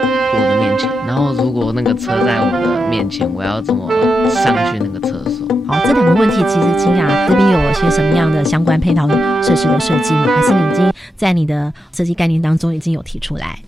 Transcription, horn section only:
Already playing: C4 C5
2.06 G3 G4
2.51 F3 F4
2.75 E3 E4
3.89 A3 A4
4.34 G3 G4
4.55 F3 F4
5.72 G3 G4
5.92 B3 B4
6.14 A3 A4
6.40 G3 G4
7.07 G3 G4
7.28 B3 B4
7.53 A3 A4
7.75 G3 G4
9.09 G3 G4
9.78 A3 A4
10.26 B3 B4
10.50 G3 G4

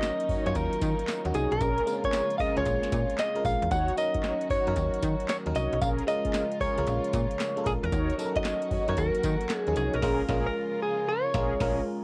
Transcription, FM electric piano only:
Already playing: F#3 C#4 D#4 A#4
0.46 F#3 C#4 D#4 F4
1.24 F#3 C#4 D#4 F#4
1.86 G#3 C4 F4 A#4
1.93 C#4
2.56 G#3 C#4 F4 G#4
3.35 G#3 C#4 F4 A#4
3.97 F#3 C#4 D#4 A#4
4.67 F#3 C#4 D#4 A#4
5.46 F#3 C#4 D#4 A#4
6.08 G#3 C#4 F4 A#4
6.77 G#3 C#4 F4 A#4
7.56 G#3 C#4 F4 A4
7.64 A#4
8.18 F#3 C#4 D#4 A4
8.25 A#4
8.88 F#3 C#4 D#4 A#4
9.67 F3 C#4 D#4 G#4
9.73 F#3
10.02 G#3 C#4 F4 A#4
10.29 G#3 C#4 F4 A#4
11.34 G#3 C#4 F4 A#4
11.60 G#3 C#4 F4 A#4

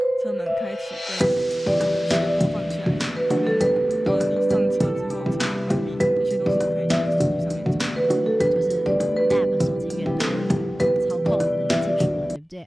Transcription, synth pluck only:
1.20 G3 B3 E4 G4
1.66 G3 B3 E4 G4
2.10 G3 B3 E4 G4
2.40 F#3 A3 D4 F#4
2.86 F#3 A3 D4 F#4
3.30 F#3 A3 D4 F#4
3.60 G3 B3 D4 G4
4.06 G3 B3 D4 G4
4.50 G3 B3 D4 G4
4.80 G3 C4 E4 G4
5.26 G3 C4 E4 G4
5.70 G3 C4 E4 G4
6.00 G3 B3 E4 G4
6.46 G3 B3 E4 G4
6.90 G3 B3 E4 G4
7.20 F#3 A3 D4 F#4
7.66 F#3 A3 D4 F#4
8.10 F#3 A3 D4 F#4
8.40 G3 B3 D4 G4
8.86 G3 B3 D4 G4
9.30 G3 B3 D4 G4
9.60 G3 C4 E4 G4
10.06 G3 C4 E4 G4
10.50 G3 C4 E4 G4
10.80 G3 B3 E4 G4
11.26 G3 B3 E4 G4
11.70 G3 B3 E4 G4
12.00 F#3 A3 D4 F#4

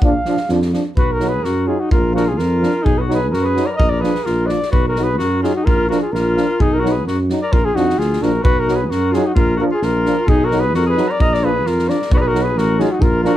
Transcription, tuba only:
0.03 A#1
0.49 F2
0.97 B1
1.44 F#2
1.92 A#1
2.39 F2
2.85 B1
3.33 F#2
3.80 A#1
4.27 A#1
4.74 B1
5.20 F#2
5.66 A#1
6.12 A#1
6.60 B1
7.06 F#2
7.52 A#1
7.75 F2
7.98 D2
8.21 A#1
8.44 B1
8.90 F#2
9.35 A#1
9.82 A#1
10.28 B1
10.74 F2
11.20 A#1
11.65 F2
12.11 B1
12.56 A1
13.00 A#1

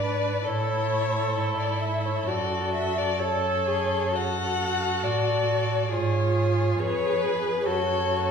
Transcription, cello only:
Already playing: G#2
0.45 A2
1.35 G#2
2.27 F#2
5.03 A2
5.92 G#2
6.79 F2
7.65 F#2

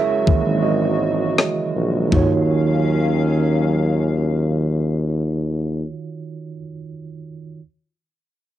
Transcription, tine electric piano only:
Already playing: C#4 E4 G#4 A#4 C#5 E5
0.26 D#3 E3 G#3 A#3
0.63 F#4 D#5
2.08 D#3 D#4
2.12 F4 F#4
2.17 C#5

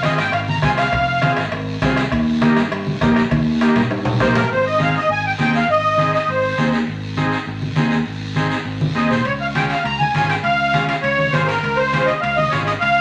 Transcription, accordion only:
0.04 D#5
0.19 G5
0.33 F5
0.49 A#5
0.64 G#5
0.78 F5
4.21 C5
4.36 A#4
4.52 C5
4.67 D#5
4.82 F5
4.97 D#5
5.11 G#5
5.27 G5
5.41 G5
5.56 F5
5.70 D#5
6.14 D#5
6.29 C5
8.95 D#5
9.10 C5
9.26 C#5
9.41 F5
9.55 G5
9.67 F5 G5
9.85 A#5
9.99 G#5
10.14 G#5
10.29 G5
10.43 F5
10.88 F5
11.02 C#5
11.31 C5
11.46 A#4
11.77 C5
12.05 D#5
12.21 F5
12.36 D#5
12.50 C#5
12.65 D#5
12.80 F5

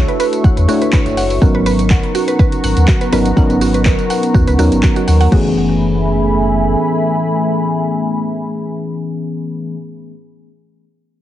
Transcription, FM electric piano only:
Already playing: A3 D4 E4 F#4 C#5
0.68 A3 D4 E4 F#4 C#5
1.41 F#3 B3 C#4 D#4 A#4
3.12 F#3 B3 C#4 D#4 A#4
3.36 F#3 B3 C#4 D#4 A#4
4.58 F#3 B3 C#4 D#4 A#4
5.31 E3 A3 B3 C#4 G#4

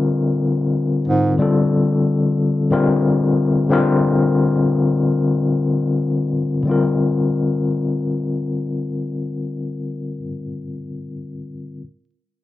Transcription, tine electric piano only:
Already playing: D3 G3 C4 F4 A#4
1.38 D3 G3 C4 F4 A4
2.71 D3 G3 C4 F4 A#4
3.69 D3 G3 C4 F4
3.73 A#4
6.63 D3 G3
6.67 C4 F4
6.71 A#4

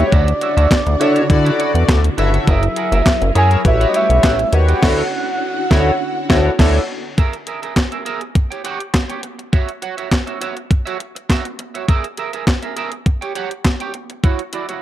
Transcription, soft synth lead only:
0.07 C#5
0.13 D5
2.50 E5
3.38 G#5
3.67 E5
3.89 D#5
3.96 E5
4.54 F#5

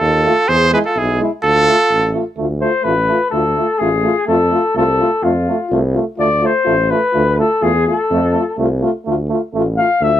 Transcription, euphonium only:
0.25 A3
0.72 G#3
1.19 G#3
1.66 A3
2.13 A3
2.37 A3
2.61 A3
2.83 A3
3.08 A3
3.32 A3
3.56 A3
3.79 A3
4.02 A3
4.27 A3
4.50 A3
4.75 A3
5.00 A3
5.23 A3
5.49 A3
5.72 A3
5.95 A3
6.18 A3
6.43 A3
6.65 A3
6.90 A3
7.13 A3
7.38 A3
7.62 A3
7.87 A3
8.11 A3
8.33 A3
8.57 A3
8.81 A3
9.06 A3
9.29 A3
9.54 A3
9.76 A3
10.01 A3

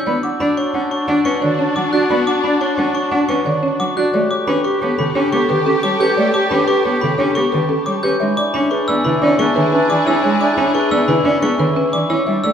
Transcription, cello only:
0.06 B3
0.40 D4
0.74 C#4
1.08 D4
1.25 C#4
1.42 D3
1.76 F#3
1.93 D4
2.10 B3
2.44 D4
2.78 C#4
3.12 D4
3.29 C#4
3.45 D3
3.80 F#3
3.97 D4
4.14 A3
4.47 C#4
4.82 B3
4.99 C#3
5.15 C#4
5.33 B3
5.49 D3
5.83 G3
6.01 C#4
6.17 A3
6.51 C#4
6.85 B3
7.02 C#3
7.19 C#4
7.36 B3
7.53 D3
7.87 G3
8.04 C#4
8.21 G#3
8.55 C#4
8.89 B3
9.06 C#3
9.22 C#4
9.39 B3
9.57 D3
9.90 E3
10.07 C#4
10.23 G#3
10.57 C#4
10.91 B3
11.08 C#3
11.25 C#4
11.42 B3
11.59 D3
11.93 E3
12.10 C#4
12.27 G3
12.44 A3

